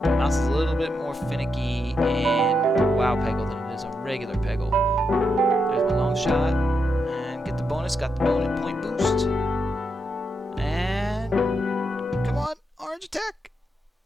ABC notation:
X:1
M:4/4
L:1/16
Q:"Swing 16ths" 1/4=77
K:Clyd
V:1 name="Celesta"
z8 z3 [db] [Bg] [Ge]2 z | z8 [db] a2 [Bg] [Af] [Fd]3 | z16 | z16 |]
V:2 name="Upright piano"
[E,CDB]6 z4 [E,CDB]4 [G,B,FA]2- | [G,B,FA]4 z6 [G,B,F_A=A]4 z2 | [E,CDB]6 z4 [E,CDB]4 [G,B,FA]2- | [G,B,FA]4 z6 [G,B,FB]4 z2 |]
V:3 name="Upright bass" clef=bass
C,,4 z2 B,,,4- B,,, z3 G,,,2- | G,,,2 z4 A,,,4- A,,, z3 B,,, z | C,,4 z2 B,,,4- B,,, z3 G,,,2- | G,,,2 z4 A,,,4- A,,, z3 B,,, z |]